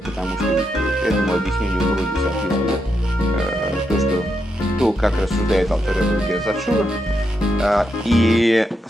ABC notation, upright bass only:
X:1
M:4/4
L:1/8
Q:1/4=171
K:Bbm
V:1 name="Upright bass" clef=bass
A,,,4 C,,2 C,,2 | B,,,4 D,,2 D,,2 | B,,,4 D,,2 D,,2 | F,,,4 =A,,,2 A,,,2 |
A,,,4 C,,2 C,,2 | A,,,4 C,,2 F,,2 |]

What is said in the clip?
Потому что этому объяснению вроде соответствует то, что то, как рассуждает Алтереба в Герзатшува. А, и